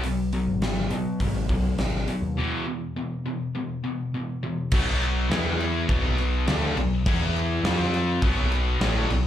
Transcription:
Already playing: B1
0.04 B2 F#3, open hi-hat
0.33 B2 F#3, open hi-hat
0.47 G#1
0.62 B2 F#3, snare, open hi-hat
0.90 B2 F#3, open hi-hat
1.20 G#1 B2 F#3, kick, open hi-hat
1.49 B1 B2 F#3, kick, open hi-hat
1.78 G#1 B2 F#3, snare, open hi-hat
2.08 B2 F#3, open hi-hat
2.22 D#2
2.37 E2 B2 E3
2.66 E2 B2
2.96 E2 B2
3.26 E2 B2
3.55 E2 B2
3.84 E2 B2
4.14 E2 B2
4.43 E2 B2
4.72 B1 B2 F#3 B3, kick, crash
5.02 crash
5.30 E2 E3 B3 E4, snare, crash
5.60 crash
5.89 B1 B2 F#3 B3, kick, crash
6.18 crash
6.47 D2 D3 A3 D4, snare, crash
6.76 B1 B2 F#3, crash
7.06 E2 E3 B3 E4, kick, crash
7.36 crash
7.63 F2 F3 C4 F4, snare, crash
7.94 crash
8.22 B1 B2 F#3 B3, kick, crash
8.52 crash
8.81 A1 A2 E3 A3, snare, crash
9.10 B1 B2 F#3, crash

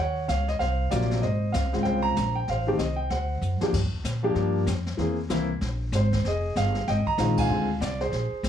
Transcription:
Already playing: D#2
0.00 C#5 F#5
0.28 C#2 F5, snare, hi-hat pedal
0.48 D#5, snare
0.59 C2 C5 F5, brush sweep, snare
0.91 A#1 C3 F#3 A#3 F4 D5, snare, hi-hat pedal
1.01 snare
1.11 snare
1.12 snare
1.22 G#1 C5 D#5, brush sweep, snare
1.52 C#2 F5, snare, hi-hat pedal
1.65 C2
1.73 G#1 C#3 G#3 C4 F4, snare
1.83 C2 C5 G5, brush sweep, snare
2.02 A#5
2.16 A#1, snare, hi-hat pedal
2.35 G5
2.48 A1 C5 F5, brush sweep, snare
2.67 D#3 A3 C4 G4
2.78 C2 D#5, snare, hi-hat pedal
2.96 G5
3.10 D2 C5 F#5, brush sweep, snare
3.41 F#2, hi-hat pedal
3.61 F3 A#3 D4 G4, muted upright bass stroke, snare
3.73 G2, brush sweep, kick, snare, crash
3.83 F2
3.93 D2
4.04 A#2, snare, hi-hat pedal
4.23 F3 A#3 D4 G4
4.35 G2, brush sweep, snare
4.67 F2, snare, hi-hat pedal
4.86 snare
4.97 E2 E3 A#3 C4 G#4, brush sweep, snare
5.29 C2 E3 A#3 C4 E4, snare, hi-hat pedal
5.61 A#1, brush sweep, snare
5.92 G#1 C5, snare, hi-hat pedal
6.12 kick, snare
6.24 F1 G#4 D#5, brush sweep, snare
6.56 G1 F5, snare, hi-hat pedal
6.75 snare
6.87 G#1 D#5 G5, brush sweep, snare
7.06 A#5, muted upright bass stroke, kick
7.18 A#1 D#3 G#3 C4 F4, snare, hi-hat pedal
7.37 F5 G#5, kick, crash
7.49 D2 D3 G#3 C4 F4, brush sweep
7.80 C2 D5, snare, hi-hat pedal
8.00 G#4 C5, snare
8.12 A#1, brush sweep, snare
8.32 muted upright bass stroke
8.43 D2, snare, hi-hat pedal

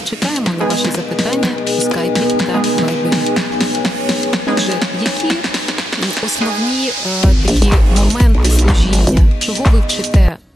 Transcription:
Already playing: B3 D#4 G#4 B4 D#5, riser
0.22 snare, open hi-hat, ride
0.36 closed hi-hat
0.46 kick, snare, closed hi-hat, ride
0.60 G#3 B3 D#4 G#4 G#5, ride
0.70 open hi-hat, ride
0.85 snare, closed hi-hat
0.94 kick, snare, closed hi-hat, ride
1.09 snare
1.19 snare, open hi-hat, ride
1.33 closed hi-hat
1.43 kick, snare, closed hi-hat, ride
1.58 ride
1.66 open hi-hat, ride
1.81 closed hi-hat, ride
1.91 kick, snare, closed hi-hat, ride
2.15 snare, open hi-hat, ride
2.30 closed hi-hat
2.39 kick, snare, closed hi-hat, ride
2.54 G#3 B3 D#4 G#4
2.64 open hi-hat, ride
2.78 snare, closed hi-hat
2.88 kick, snare, closed hi-hat, ride
3.12 snare, open hi-hat, ride
3.26 closed hi-hat, ride
3.36 C#5, kick, snare, closed hi-hat, ride
3.50 snare
3.60 snare, open hi-hat, ride
3.75 snare, closed hi-hat
3.85 kick, snare, closed hi-hat, open hi-hat
4.09 snare, open hi-hat, ride
4.23 closed hi-hat
4.33 kick, snare, closed hi-hat, ride
4.47 G#3 B3 D#4 G#4, ride
4.57 snare, open hi-hat, ride
4.72 snare, closed hi-hat
4.82 kick, snare, closed hi-hat, ride
4.96 snare
5.06 snare, open hi-hat, ride
5.20 closed hi-hat
5.30 kick, snare, closed hi-hat, ride
5.43 snare, ride
5.54 snare, open hi-hat, ride
5.68 snare, closed hi-hat, ride
5.78 kick, snare, closed hi-hat, ride
5.93 snare
6.03 snare, open hi-hat, ride
6.17 snare, closed hi-hat
6.41 G#3 B3 D#4 G#4
7.23 G#1 B3 G#4 D#5, kick, closed hi-hat, crash, ride, impact, shaker
7.38 snare
7.48 A#1, open hi-hat, ride, shaker
7.62 G#1, snare, closed hi-hat, shaker
7.72 kick, snare, clap, closed hi-hat, open hi-hat, shaker
7.96 open hi-hat, ride, shaker
8.10 closed hi-hat, shaker
8.20 kick, closed hi-hat, ride, shaker
8.34 B1, ride
8.45 open hi-hat, ride, shaker
8.59 snare, closed hi-hat, shaker
8.68 kick, snare, clap, closed hi-hat, ride, shaker
8.83 G#1, snare
8.93 snare, open hi-hat, ride, shaker
9.07 G#1, closed hi-hat, shaker
9.17 kick, closed hi-hat, ride, shaker
9.31 ride
9.41 open hi-hat, ride, shaker
9.55 closed hi-hat, ride, shaker
9.65 kick, snare, clap, closed hi-hat, ride, shaker
9.89 open hi-hat, ride, shaker
10.04 closed hi-hat, shaker
10.14 kick, closed hi-hat, ride, shaker

